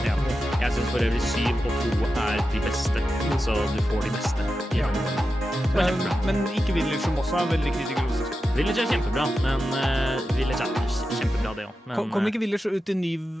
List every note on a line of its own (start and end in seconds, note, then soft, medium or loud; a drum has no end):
0.00 0.26 C#3 medium
0.00 0.27 G#3 medium
0.00 0.27 C#4 medium
0.00 0.27 F4 medium
0.00 0.27 G#4 loud
0.06 0.39 C#2 loud
0.06 0.26 G#3 medium
0.06 0.26 C#4 medium
0.06 0.26 F4 medium
0.06 0.26 G#4 medium
0.06 0.26 C#5 medium
0.06 kick loud
0.06 closed hi-hat medium
0.06 tambourine medium
0.18 cross-stick medium
0.18 closed hi-hat soft
0.18 tambourine soft
0.29 0.40 C#3 medium
0.29 0.40 G#3 medium
0.29 0.40 C#4 medium
0.29 0.41 F4 medium
0.29 0.41 G#4 loud
0.29 open hi-hat loud
0.41 0.50 C#2 medium
0.41 0.50 G#3 medium
0.41 0.50 C#4 medium
0.41 0.50 F4 medium
0.41 0.50 G#4 medium
0.41 0.50 C#5 medium
0.41 closed hi-hat soft
0.41 tambourine medium
0.53 0.74 C#2 loud
0.53 0.73 G#3 medium
0.53 0.73 F5 medium
0.53 kick loud
0.53 clap loud
0.53 closed hi-hat soft
0.53 tambourine medium
0.64 0.75 C#3 medium
0.64 0.75 G#3 medium
0.64 0.75 C#4 medium
0.64 0.76 F4 medium
0.64 0.76 G#4 medium
0.64 closed hi-hat soft
0.64 tambourine soft
0.76 0.97 C#2 medium
0.76 0.88 G#3 medium
0.76 0.88 C#4 medium
0.76 0.88 F4 medium
0.76 0.88 G#4 medium
0.76 0.88 C#5 medium
0.76 open hi-hat medium
0.88 cross-stick medium
0.88 closed hi-hat soft
0.88 tambourine medium
0.98 1.09 C#2 medium
0.98 1.10 C#3 medium
0.98 1.08 G#3 medium
0.98 1.10 G#3 medium
0.98 1.10 C#4 medium
0.98 1.08 C#4 medium
0.98 1.08 F4 medium
0.98 1.10 F4 medium
0.98 1.08 G#4 medium
0.98 1.11 G#4 medium
0.98 1.08 C#5 medium
0.98 kick loud
0.98 closed hi-hat soft
0.98 tambourine medium
1.11 1.32 C#2 loud
1.11 1.31 G#3 loud
1.11 1.31 C#4 medium
1.11 1.31 F4 medium
1.11 1.31 G#4 medium
1.11 1.31 A#4 loud
1.11 closed hi-hat soft
1.11 tambourine soft
1.22 1.43 C#3 medium
1.22 1.43 G#3 medium
1.22 1.43 C#4 medium
1.22 1.43 F4 medium
1.22 1.43 G#4 loud
1.22 open hi-hat loud
1.34 1.43 C#2 loud
1.34 1.43 G#3 medium
1.34 1.43 C#4 medium
1.34 1.43 F4 medium
1.34 1.43 G#4 medium
1.34 1.43 C#5 loud
1.34 cross-stick medium
1.34 closed hi-hat soft
1.34 tambourine medium
1.45 1.67 C#2 loud
1.45 1.56 C#3 medium
1.45 1.57 G#3 medium
1.45 1.66 G#3 medium
1.45 1.57 C#4 medium
1.45 1.66 C#4 medium
1.45 1.66 F4 medium
1.45 1.57 F4 medium
1.45 1.57 G#4 loud
1.45 1.66 C#5 medium
1.45 kick loud
1.45 clap loud
1.45 closed hi-hat soft
1.45 tambourine medium
1.57 closed hi-hat soft
1.57 tambourine soft
1.69 1.90 C#2 loud
1.69 1.81 G#3 medium
1.69 1.81 C#4 medium
1.69 1.81 F4 medium
1.69 1.81 G#4 medium
1.69 1.81 C#5 loud
1.69 open hi-hat medium
1.80 2.12 C#3 medium
1.80 2.13 G#3 medium
1.80 2.13 C#4 medium
1.80 2.13 F4 medium
1.80 2.13 G#4 loud
1.80 closed hi-hat medium
1.80 tambourine medium
1.92 2.25 C#2 loud
1.92 2.12 G#3 medium
1.92 2.12 C#4 medium
1.92 2.12 F4 medium
1.92 2.12 G#4 medium
1.92 2.12 C#5 medium
1.92 kick loud
1.92 closed hi-hat soft
1.92 tambourine medium
2.04 cross-stick medium
2.04 closed hi-hat soft
2.04 tambourine soft
2.15 2.26 C#3 medium
2.15 2.26 G#3 medium
2.15 2.27 C#4 medium
2.15 2.27 F4 medium
2.15 2.27 G#4 loud
2.15 open hi-hat loud
2.27 2.36 C#2 medium
2.27 2.36 G#3 medium
2.27 2.36 C#4 medium
2.27 2.36 F4 medium
2.27 2.36 G#4 medium
2.27 2.36 C#5 medium
2.27 closed hi-hat soft
2.27 tambourine medium
2.39 2.60 C#2 loud
2.39 2.59 G#3 medium
2.39 2.59 C#4 medium
2.39 2.59 F4 medium
2.39 2.59 G#4 medium
2.39 2.59 F5 medium
2.39 kick loud
2.39 clap loud
2.39 closed hi-hat soft
2.39 tambourine medium
2.50 2.61 C#3 medium
2.50 2.61 G#3 medium
2.50 2.61 C#4 medium
2.50 2.62 F4 medium
2.50 2.62 G#4 medium
2.50 closed hi-hat soft
2.50 tambourine soft
2.62 2.83 C#2 medium
2.62 2.74 G#3 medium
2.62 2.74 C#4 medium
2.62 2.74 F4 medium
2.62 2.74 G#4 medium
2.62 2.74 C#5 medium
2.62 open hi-hat medium
2.74 cross-stick medium
2.74 closed hi-hat soft
2.74 tambourine medium
2.84 2.95 C#2 medium
2.84 2.96 C#3 medium
2.84 2.96 G#3 medium
2.84 2.94 G#3 medium
2.84 2.96 C#4 medium
2.84 2.94 C#4 medium
2.84 2.94 F4 medium
2.84 2.96 F4 medium
2.84 2.94 G#4 medium
2.84 2.97 G#4 medium
2.84 2.94 C#5 medium
2.84 kick loud
2.84 closed hi-hat soft
2.84 tambourine medium
2.97 3.18 C#2 loud
2.97 3.17 G#3 loud
2.97 3.17 C#4 medium
2.97 3.17 F4 medium
2.97 3.17 G#4 medium
2.97 3.17 A#4 loud
2.97 closed hi-hat soft
2.97 tambourine soft
3.09 open hi-hat loud
3.19 3.29 C#2 medium
3.19 3.31 C#3 medium
3.19 3.29 G#3 medium
3.19 3.31 G#3 medium
3.19 3.31 C#4 medium
3.19 3.29 C#4 medium
3.19 3.29 F4 medium
3.19 3.31 F4 medium
3.19 3.29 G#4 medium
3.19 3.31 G#4 medium
3.19 3.29 C#5 loud
3.19 cross-stick medium
3.19 closed hi-hat soft
3.19 tambourine medium
3.32 3.53 C#2 medium
3.32 3.52 G#3 medium
3.32 3.52 C#4 medium
3.32 3.52 F4 medium
3.32 3.52 G#4 medium
3.32 3.52 C#5 medium
3.32 kick loud
3.32 clap loud
3.32 closed hi-hat soft
3.32 tambourine medium
3.43 closed hi-hat soft
3.43 tambourine soft
3.54 3.76 C#2 medium
3.54 3.66 C3 medium
3.54 3.66 G#3 medium
3.54 3.67 G#3 medium
3.54 3.66 C#4 medium
3.54 3.67 C#4 medium
3.54 3.67 F4 medium
3.54 3.66 F4 medium
3.54 3.67 G#4 medium
3.54 3.67 C#5 loud
3.54 3.66 C#5 medium
3.54 open hi-hat medium
3.67 closed hi-hat soft
3.67 tambourine medium
3.78 3.98 G#3 medium
3.78 3.98 C4 medium
3.78 3.98 D#4 medium
3.78 3.98 G#4 medium
3.78 3.98 C5 medium
3.78 kick loud
3.78 closed hi-hat soft
3.78 tambourine medium
3.90 cross-stick medium
3.90 closed hi-hat soft
3.90 tambourine soft
4.01 4.12 C3 medium
4.01 4.12 G#3 medium
4.01 4.13 C4 medium
4.01 4.13 D#4 medium
4.01 4.13 G#4 loud
4.01 open hi-hat loud
4.13 4.22 G#3 medium
4.13 4.22 C4 medium
4.13 4.22 D#4 medium
4.13 4.22 G#4 medium
4.13 4.22 C5 medium
4.13 closed hi-hat soft
4.13 tambourine medium
4.25 4.45 G#3 medium
4.25 4.45 C4 medium
4.25 4.45 D#4 medium
4.25 4.45 G#4 medium
4.25 4.45 F5 medium
4.25 kick loud
4.25 clap loud
4.25 closed hi-hat medium
4.25 tambourine medium
4.36 4.47 C3 medium
4.36 4.47 G#3 medium
4.36 4.47 C4 medium
4.36 4.48 D#4 medium
4.36 4.48 G#4 medium
4.36 closed hi-hat soft
4.36 tambourine soft
4.48 4.60 G#3 medium
4.48 4.60 C4 medium
4.48 4.60 D#4 medium
4.48 4.60 G#4 medium
4.48 4.60 C5 medium
4.48 open hi-hat medium
4.60 cross-stick medium
4.60 closed hi-hat soft
4.60 tambourine medium
4.70 4.82 C3 medium
4.70 4.80 G#3 medium
4.70 4.82 G#3 medium
4.70 4.82 C4 medium
4.70 4.80 C4 medium
4.70 4.80 D#4 medium
4.70 4.82 D#4 medium
4.70 4.80 G#4 medium
4.70 4.83 G#4 medium
4.70 4.80 C5 medium
4.70 kick loud
4.70 closed hi-hat soft
4.70 tambourine medium
4.83 5.03 G#3 loud
4.83 5.03 C4 medium
4.83 5.03 D#4 medium
4.83 5.03 G#4 medium
4.83 5.03 A#4 loud
4.83 closed hi-hat soft
4.83 tambourine soft
4.94 5.15 C3 medium
4.94 5.15 G#3 medium
4.94 5.15 C4 medium
4.94 5.15 D#4 medium
4.94 5.15 G#4 loud
4.94 open hi-hat loud
5.06 5.15 G#3 medium
5.06 5.15 C4 medium
5.06 5.15 D#4 medium
5.06 5.15 G#4 medium
5.06 5.15 C5 loud
5.06 cross-stick medium
5.06 closed hi-hat soft
5.06 tambourine medium
5.17 5.29 C3 medium
5.17 5.29 G#3 medium
5.17 5.38 G#3 medium
5.17 5.29 C4 medium
5.17 5.38 C4 medium
5.17 5.38 D#4 medium
5.17 5.29 D#4 medium
5.17 5.38 G#4 medium
5.17 5.29 G#4 loud
5.17 5.38 C5 loud
5.17 kick loud
5.17 clap loud
5.17 closed hi-hat soft
5.17 tambourine medium
5.30 closed hi-hat soft
5.30 tambourine soft
5.41 5.53 G#3 medium
5.41 5.53 C4 medium
5.41 5.53 D#4 medium
5.41 5.53 G#4 medium
5.41 5.53 C5 loud
5.41 open hi-hat medium
5.52 5.85 C3 loud
5.52 5.85 G#3 medium
5.52 5.85 C4 medium
5.52 5.85 D#4 medium
5.52 5.85 G#4 loud
5.52 closed hi-hat soft
5.52 tambourine medium
5.64 5.84 G#3 medium
5.64 5.84 C4 medium
5.64 5.84 D#4 medium
5.64 5.84 G#4 medium
5.64 5.84 C5 medium
5.64 kick loud
5.64 closed hi-hat medium
5.64 tambourine medium
5.76 cross-stick medium
5.76 closed hi-hat soft
5.76 tambourine soft
5.87 5.98 C3 medium
5.87 5.98 G#3 medium
5.87 5.99 C4 medium
5.87 5.99 D#4 medium
5.87 5.99 G#4 loud
5.87 open hi-hat loud
5.99 6.08 G#3 medium
5.99 6.08 C4 medium
5.99 6.08 D#4 medium
5.99 6.08 G#4 medium
5.99 6.08 C5 medium
5.99 closed hi-hat medium
5.99 tambourine medium
6.11 6.31 G#3 medium
6.11 6.31 C4 medium
6.11 6.31 D#4 medium
6.11 6.31 G#4 medium
6.11 6.31 F5 medium
6.11 kick loud
6.11 clap loud
6.11 closed hi-hat medium
6.11 tambourine medium
6.22 6.33 C3 medium
6.22 6.33 G#3 medium
6.22 6.34 C4 medium
6.22 6.34 D#4 medium
6.22 6.34 G#4 medium
6.22 closed hi-hat soft
6.22 tambourine soft
6.34 6.47 G#3 medium
6.34 6.46 C4 medium
6.34 6.46 D#4 medium
6.34 6.47 G#4 medium
6.34 6.46 C5 loud
6.34 open hi-hat medium
6.46 cross-stick medium
6.46 closed hi-hat medium
6.46 tambourine medium
6.57 6.68 C3 medium
6.57 6.66 G#3 medium
6.57 6.68 G#3 medium
6.57 6.68 C4 medium
6.57 6.66 C4 medium
6.57 6.66 D#4 medium
6.57 6.69 D#4 medium
6.57 6.66 G#4 medium
6.57 6.69 G#4 loud
6.57 6.66 C5 medium
6.57 kick loud
6.57 closed hi-hat medium
6.57 tambourine medium
6.69 6.89 G#3 loud
6.69 6.89 C4 medium
6.69 6.89 D#4 medium
6.69 6.89 G#4 medium
6.69 6.90 A#4 loud
6.69 closed hi-hat soft
6.69 tambourine soft
6.80 7.01 C3 medium
6.80 7.01 G#3 medium
6.80 7.01 C4 medium
6.80 7.01 D#4 medium
6.80 7.01 G#4 loud
6.80 open hi-hat loud
6.92 7.01 G#3 medium
6.92 7.01 C4 medium
6.92 7.01 D#4 medium
6.92 7.01 G#4 medium
6.92 7.01 C5 loud
6.92 cross-stick medium
6.92 closed hi-hat soft
6.92 tambourine medium
7.03 7.15 C3 medium
7.03 7.24 G#3 medium
7.03 7.15 G#3 medium
7.03 7.15 C4 medium
7.03 7.24 C4 medium
7.03 7.24 D#4 medium
7.03 7.15 D#4 medium
7.03 7.24 G#4 medium
7.03 7.15 G#4 loud
7.03 7.24 C5 loud
7.03 kick loud
7.03 clap loud
7.03 closed hi-hat medium
7.03 tambourine medium
7.16 closed hi-hat soft
7.16 tambourine soft
7.27 7.40 G#3 medium
7.27 7.40 C4 medium
7.27 7.40 D#4 medium
7.27 7.40 G#4 medium
7.27 7.40 C5 loud
7.27 open hi-hat medium
7.38 7.71 F#3 loud
7.38 7.71 A#3 medium
7.38 7.71 D#4 medium
7.38 7.71 F4 loud
7.38 closed hi-hat soft
7.38 tambourine medium
7.50 7.70 A#3 medium
7.50 7.70 D#4 medium
7.50 7.70 F4 medium
7.50 7.70 F#4 medium
7.50 7.70 A#4 medium
7.50 kick loud
7.50 closed hi-hat medium
7.50 tambourine medium
7.62 cross-stick medium
7.62 closed hi-hat soft
7.62 tambourine soft
7.73 7.84 F#3 medium
7.73 7.85 A#3 medium
7.73 7.85 D#4 medium
7.73 7.85 F4 loud
7.73 open hi-hat loud
7.85 7.94 A#3 medium
7.85 7.94 D#4 medium
7.85 7.94 F4 medium
7.85 7.94 F#4 medium
7.85 7.94 A#4 medium
7.85 closed hi-hat medium
7.85 tambourine medium
7.97 8.17 A#3 medium
7.97 8.17 D#4 medium
7.97 8.17 F#4 medium
7.97 8.17 C#5 medium
7.97 kick loud
7.97 clap loud
7.97 closed hi-hat medium
7.97 tambourine medium
8.08 8.19 F#3 medium
8.08 8.19 A#3 medium
8.08 8.20 D#4 medium
8.08 8.20 F4 medium
8.08 closed hi-hat soft
8.08 tambourine soft
8.20 8.33 A#3 medium
8.20 8.33 D#4 medium
8.20 8.33 F4 medium
8.20 8.33 F#4 medium
8.20 8.33 A#4 medium
8.20 open hi-hat medium
8.32 cross-stick medium
8.32 closed hi-hat medium
8.32 tambourine medium
8.43 8.54 F#3 medium
8.43 8.54 A#3 medium
8.43 8.52 A#3 medium
8.43 8.52 D#4 medium
8.43 8.55 D#4 medium
8.43 8.52 F4 medium
8.43 8.55 F4 medium
8.43 8.52 F#4 medium
8.43 8.52 A#4 medium
8.43 kick loud
8.43 closed hi-hat medium
8.43 tambourine medium
8.55 8.76 A#3 loud
8.55 8.76 D#4 medium
8.55 8.76 F4 medium
8.55 8.76 F#4 medium
8.55 8.76 G#4 loud
8.55 closed hi-hat soft
8.55 tambourine soft
8.66 8.87 F#3 medium
8.66 8.87 A#3 medium
8.66 8.87 D#4 medium
8.66 8.87 F4 medium
8.66 open hi-hat loud
8.78 8.87 A#3 medium
8.78 8.87 D#4 medium
8.78 8.87 F4 medium
8.78 8.87 F#4 medium
8.78 8.87 A#4 loud
8.78 cross-stick medium
8.78 closed hi-hat medium
8.78 tambourine medium
8.89 9.01 F#3 medium
8.89 9.01 A#3 medium
8.89 9.01 D#4 medium
8.89 9.10 F4 medium
8.89 9.01 F4 loud
8.89 9.10 F#4 medium
8.89 kick loud
8.89 clap loud
8.89 closed hi-hat medium
8.89 tambourine medium
9.02 closed hi-hat soft
9.02 tambourine soft
9.13 9.26 A#3 medium
9.13 9.26 D#4 medium
9.13 9.26 F4 medium
9.13 9.26 F#4 medium
9.13 9.26 A#4 loud
9.13 open hi-hat medium
9.24 9.57 F#3 medium
9.24 9.57 A#3 medium
9.24 9.57 D#4 medium
9.24 9.57 F4 medium
9.24 closed hi-hat medium
9.24 tambourine medium
9.36 9.56 A#3 medium
9.36 9.56 D#4 medium
9.36 9.56 F4 medium
9.36 9.56 F#4 medium
9.36 9.56 A#4 medium
9.36 kick loud
9.36 closed hi-hat medium
9.36 tambourine medium
9.48 cross-stick medium
9.48 closed hi-hat soft
9.48 tambourine soft
9.59 9.70 F#3 medium
9.59 9.71 A#3 medium
9.59 9.71 D#4 medium
9.59 9.71 F4 loud
9.59 open hi-hat loud
9.71 9.80 A#3 medium
9.71 9.80 D#4 medium
9.71 9.80 F4 medium
9.71 9.80 F#4 medium
9.71 9.80 A#4 medium
9.71 closed hi-hat medium
9.71 tambourine medium
9.83 10.03 D#4 medium
9.83 10.03 F4 medium
9.83 10.03 F#4 medium
9.83 10.03 C#5 medium
9.83 kick loud
9.83 clap loud
9.83 closed hi-hat medium
9.83 tambourine medium
9.94 10.05 F#3 medium
9.94 10.06 A#3 medium
9.94 10.06 D#4 medium
9.94 10.06 F4 medium
9.94 closed hi-hat soft
9.94 tambourine soft
10.06 10.19 A#3 medium
10.06 10.19 D#4 medium
10.06 10.19 F4 medium
10.06 10.19 F#4 medium
10.06 10.19 A#4 medium
10.06 open hi-hat medium
10.18 cross-stick medium
10.18 closed hi-hat medium
10.18 tambourine medium
10.29 10.40 F#3 medium
10.29 10.38 A#3 medium
10.29 10.40 A#3 medium
10.29 10.38 D#4 medium
10.29 10.41 D#4 medium
10.29 10.38 F4 medium
10.29 10.41 F4 medium
10.29 10.38 F#4 medium
10.29 10.38 A#4 medium
10.29 kick loud
10.29 closed hi-hat medium
10.29 tambourine medium
10.41 10.50 A#3 loud
10.41 10.50 D#4 medium
10.41 10.50 F4 medium
10.41 10.50 F#4 medium
10.41 10.50 G#4 loud
10.41 closed hi-hat soft
10.41 tambourine soft
10.52 10.73 F#3 medium
10.52 10.85 A#3 medium
10.52 10.73 A#3 medium
10.52 10.85 D#4 medium
10.52 10.73 D#4 medium
10.52 10.85 F4 medium
10.52 10.74 F4 medium
10.52 10.85 F#4 medium
10.52 10.85 G#4 loud
10.52 clap medium
10.52 open hi-hat loud
10.64 cross-stick medium
10.64 closed hi-hat medium
10.64 tambourine medium
10.75 10.87 F#3 medium
10.75 10.87 A#3 medium
10.75 10.87 D#4 medium
10.75 10.87 F4 loud
10.75 kick loud
10.75 clap loud
10.75 closed hi-hat medium
10.75 tambourine medium
10.88 10.96 A#3 medium
10.88 10.96 D#4 medium
10.88 10.96 F4 medium
10.88 10.96 F#4 medium
10.88 10.96 C#5 medium
10.88 closed hi-hat soft
10.88 tambourine soft
10.99 11.20 A#3 medium
10.99 11.20 D#4 medium
10.99 11.20 F4 medium
10.99 11.20 F#4 medium
10.99 11.20 A#4 loud
10.99 open hi-hat medium
11.10 11.43 A#2 medium
11.10 11.20 A#3 medium
11.10 11.21 C#4 medium
11.10 11.22 F4 medium
11.10 11.23 A#4 loud
11.10 closed hi-hat medium
11.10 tambourine medium
11.21 11.44 A#1 loud
11.21 11.39 A#3 medium
11.21 11.40 A#3 medium
11.21 11.40 C#4 medium
11.21 11.40 F4 medium
11.21 11.40 A#4 medium
11.21 11.41 A#4 medium
11.21 11.40 C#5 medium
11.21 kick loud
11.21 open hi-hat medium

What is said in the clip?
Ja. Okay. Jeg syns for øvrig 7 og 2 er de beste, Mm. så du får de beste i Ja. denne bundlen. Som er Eh, kjempebra. men ikke Village, som også er veldig kritikerrost. Village er kjempebra, men uh, Village er kjempebra, det òg. Kom, kom ikke Village ut i ny,